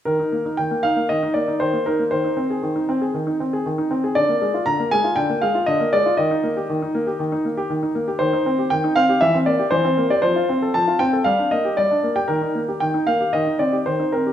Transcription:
\new Staff \with { instrumentName = "Grand piano" } { \time 4/4 \key ees \major \tempo 4 = 117 << { bes'4 g''8 f''8 ees''8 d''8 c''8 bes'8 | c''2.~ c''8 r8 | d''4 bes''8 aes''8 g''8 f''8 ees''8 d''8 | ees''2.~ ees''8 r8 |
\key c \dorian c''4 g''8 f''8 e''8 d''8 c''8. d''16 | c''4 a''8 g''8 f''8 ees''8 d''8. g''16 | bes'4 g''8 f''8 ees''8 d''8 c''8 bes'8 | } \\ { ees16 ees'16 bes16 ees'16 ees16 bes16 ees'16 bes16 ees16 ees'16 bes16 ees'16 ees16 bes16 ees'16 bes16 | ees16 ees'16 c'16 aes'16 ees16 ees'16 c'16 aes'16 ees16 ees'16 c'16 aes'16 ees16 ees'16 c'16 aes'16 | d16 bes16 aes16 f'16 d16 bes16 aes16 f'16 d16 bes16 aes16 f'16 d16 bes16 aes16 f'16 | ees16 ees'16 bes16 g'16 ees16 ees'16 bes16 g'16 ees16 ees'16 bes16 g'16 ees16 ees'16 bes16 g'16 |
ees16 ees'16 c'16 g'16 ees16 ees'16 c'16 g'16 e16 c'16 bes16 g'16 e16 c'16 bes16 g'16 | f16 f'16 c'16 a'16 f16 f'16 c'16 a'16 g16 d'16 bes16 g'16 g16 d'16 bes16 g'16 | ees16 ees'16 bes16 g'16 ees16 ees'16 bes16 g'16 ees16 ees'16 c'16 g'16 ees16 ees'16 c'16 g'16 | } >> }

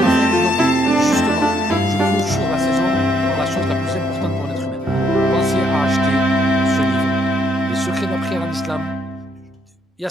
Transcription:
<<
  \new Staff \with { instrumentName = "Violin" } { \time 4/4 \key c \major \tempo 4 = 92 a''2 a''4 f''4 | e''2.~ e''8 r8 | e'1~ | e'1 | }
  \new Staff \with { instrumentName = "Viola" } { \time 4/4 \key c \major c'8 f'8 e'8 d'8 c'16 d'16 d'8 e'8 d'8 | c'2. r4 | c'1~ | c'1 | }
  \new Staff \with { instrumentName = "Grand piano" } { \time 4/4 \key c \major f,8 a8 c8 a8 f,8 <f' a'>8 g,8 <f' g'>8 | c,8 c'8 g,8 c'8 g,8 c'8 g,8 c'8 | <c, c c' e' g' e''>1~ | <c, c c' e' g' e''>1 | }
  \new Staff \with { instrumentName = "Cello" } { \clef bass \time 4/4 \key c \major a4 c'4 a4 g4 | e2.~ e8 r8 | g,1~ | g,1 | }
>>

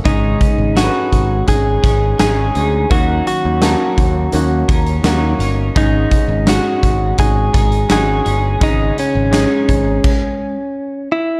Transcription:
<<
  \new Staff \with { instrumentName = "Clean electric guitar" } { \time 4/4 \key gis \phrygian \tempo 4 = 84 dis'4 fis'4 gis'4 gis'4 | fis'8 fis'2. r8 | dis'4 fis'4 gis'4 gis'4 | dis'8 cis'2. e'8 | }
  \new Staff \with { instrumentName = "Clean electric guitar" } { \time 4/4 \key gis \phrygian <gis, cis gis cis' dis' gis'>4 <gis cis' dis' gis'>4. <gis cis' dis' gis'>8 <gis cis' dis' gis'>8 <gis cis' dis' gis'>8 | <dis fis cis' dis' ais'>4 <fis cis' dis' ais'>4. <cis' dis' ais'>8 <fis cis' dis' ais'>8 <cis' dis' ais'>8 | <gis, cis gis cis' dis' gis'>4 <gis cis' dis' gis'>4. <gis cis' dis' gis'>8 <gis cis' dis' gis'>8 <gis cis' dis' gis'>8 | <gis, cis gis cis' dis' gis'>4 <gis cis' dis' gis'>4 r2 | }
  \new Staff \with { instrumentName = "Grand piano" } { \time 4/4 \key gis \phrygian <gis cis' dis' gis'>4 <gis cis' dis' a' b'>4 <gis cis' dis' gis'>4 <gis cis' dis' gis'>4 | <ais cis' dis' fis'>4 <ais cis' dis' a''>4 <ais cis' dis' fis'>4 <ais cis' dis' fis'>4 | <gis cis' dis' gis'>4 <gis cis' dis' fis'>4 <gis cis' dis' fis'>4 <gis cis' dis' fis'>4 | <gis cis' dis' gis'>4 <gis cis' dis' gis'>4 r2 | }
  \new Staff \with { instrumentName = "Grand piano" } { \clef bass \time 4/4 \key gis \phrygian gis,4. r2 r8 | dis4. r2 r8 | gis,4. r2 r8 | gis,4. r2 r8 | }
  \new Staff \with { instrumentName = "Picked electric bass" } { \clef bass \time 4/4 \key gis \phrygian gis,,8 r16 gis,,8 r16 gis,,8 gis,,8 gis,,8 gis,,8 d,8 | dis,8 r16 dis,8 r16 dis,8 dis,8 dis,8 dis,8 g,,8 | gis,,8 r16 gis,,8 r16 gis,,8 gis,,8 gis,,8 gis,,8 g,,8 | gis,,8 r16 gis,,8 r16 gis,,8 r2 | }
  \new DrumStaff \with { instrumentName = "Drums" } \drummode { \time 4/4 <hh bd>8 <hh bd>8 <hh sn>8 <hh bd>8 <hh bd>8 <hh bd sn>8 <hh sn>8 hh8 | <hh bd>8 hh8 <hh sn>8 <hh bd>8 hh8 <hh bd>16 hh16 <hh sn>8 hh8 | <hh bd>8 <hh bd>8 <hh sn>8 <hh bd>8 <hh bd>8 <hh bd>16 hh16 <hh sn>8 hh8 | <hh bd>8 hh8 <hh sn>8 <hh bd>8 <cymc bd>4 r4 | }
>>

